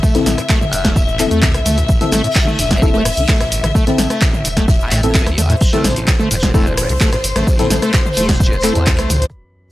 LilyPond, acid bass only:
\new Staff \with { instrumentName = "Acid bass" } { \clef bass \time 4/4 \key a \minor \tempo 4 = 129 a16 a,,8 g16 a16 a,16 r16 a16 a,,8 g16 a16 a,16 r16 a16 a,,16~ | a,,16 g16 a16 a,16 r16 a16 a,,8 g16 a16 a,16 r16 a16 a,,8 g16 | a16 a,16 r16 a16 a,,8 g16 a16 a,16 r16 a,16 a,16 r16 a16 a16 a,16 | r16 a16 a,,8 g16 a16 a,16 r16 a16 a,,8 g16 a16 a,16 r16 a16 |
a,,8 g16 a16 a,16 r16 a16 a,,8 g16 a16 a,16 r16 a16 a,,8 | }